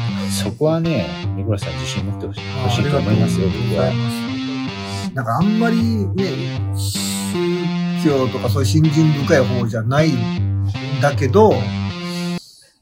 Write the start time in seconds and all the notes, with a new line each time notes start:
0.08 G2 G3
0.46 muted distorted electric guitar stroke
0.84 F3 F4
1.22 G2
1.62 C3 C4
1.99 G2
2.37 G2 G3
2.75 F3 F4
3.12 F2 F3
3.51 G2 G3
3.89 A#2 A#3
4.28 C3 C4
4.67 G2 G3
5.04 muted distorted electric guitar stroke
5.41 F3 F4
5.80 G2
6.18 C3 C4
6.57 G2
6.95 G2 G3
7.34 F3 F4
8.09 G2 G3
8.46 G2
8.84 A#2 A#3
9.22 G2 G3
9.60 muted distorted electric guitar stroke
9.98 F3 F4
10.37 G2
10.75 C3 C4
11.14 G2
11.51 G2 G3
11.89 F3 F4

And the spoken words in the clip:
そこはね、ニコラスさん自信持ってほしいと思いますよ、僕は。なんかあんまりね、宗教とかそういう信心深い方じゃないんだけど、